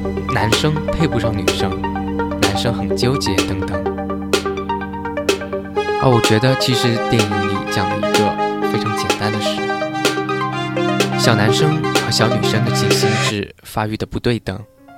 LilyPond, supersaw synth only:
\new Staff \with { instrumentName = "Supersaw synth" } { \time 4/4 \key g \phrygian \tempo 4 = 126 r1 | r1 | r1 | aes'8 r16 aes'8 r16 aes'16 r16 g'16 r16 g'8 r16 g'8 r16 |
aes'8 r16 aes'8 r16 aes'16 r16 g'16 r16 g'8 r16 g'8 r16 | g'8 r16 g'8 r16 g'16 r16 f'16 r16 f'8 r16 f'8 r16 | g'8 r16 g'8 r16 g'16 r16 f'16 r16 g'8 r16 g'8 r16 | }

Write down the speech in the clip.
男生配不上女生，男生很纠结等等。而我觉得，其实电影里讲了一个。非常简单的事，小男生和小女生的心心智发育的不对等，